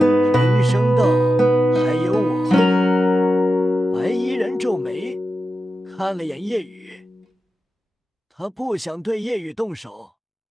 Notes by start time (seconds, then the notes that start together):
Already playing: G#2 D#4 G#4
0.01 B3
0.34 B2 B4
0.69 B3
1.03 D#4
1.39 B3
1.75 D#4
2.13 B3
2.51 F#3 C#4
2.56 F#4 A#4